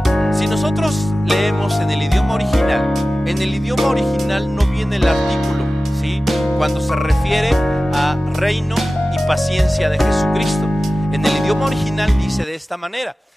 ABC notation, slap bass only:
X:1
M:6/8
L:1/8
Q:3/8=48
K:Db
V:1 name="Slap bass" clef=bass
A,,,4- A,,, C,, | D,,4- D,, C,, | D,,4- D,, F,,, | G,,,4- G,,, =G,,, |
A,,,4- A,,, C,, |]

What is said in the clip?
Si nosotros leemos en el idioma original, en el idioma original no viene el artículo, ¿sí? Cuando se refiere a reino y paciencia de Jesucristo. En el idioma original dice de esta manera,